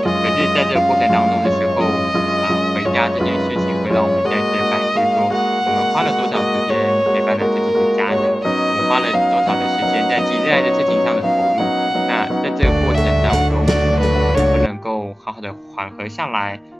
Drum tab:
CC |------|------|------|------|
HH |------|------|------|------|
SD |------|------|------|------|
BD |------|------|------|------|

CC |------|------|x-----|
HH |------|------|-xxxxx|
SD |------|------|---o--|
BD |------|------|o-----|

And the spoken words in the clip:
可是，在这个过程当中的时候，啊、呃，回家这件事情会让我们再次反思说，我们花了多少时间陪伴了自己的家人，我们花了多少的时间在自己热爱的事情上的投入。那在这个过程当中，我们能不能够好好的缓和下来？